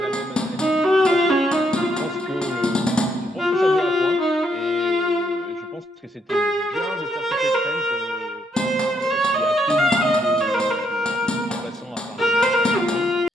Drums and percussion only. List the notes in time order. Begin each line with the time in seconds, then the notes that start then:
0.13 riq
0.36 riq
0.59 riq
1.05 riq
1.51 riq
1.73 riq
1.96 riq
2.20 riq
2.42 riq
2.64 riq
2.75 riq
2.87 riq
2.97 riq
8.56 riq
8.79 riq
9.02 riq
9.24 riq
9.70 riq
9.92 riq
10.14 riq
10.38 riq
10.60 riq
11.06 riq
11.28 riq
11.51 riq
11.74 riq
11.97 riq
12.43 riq
12.65 riq
12.88 riq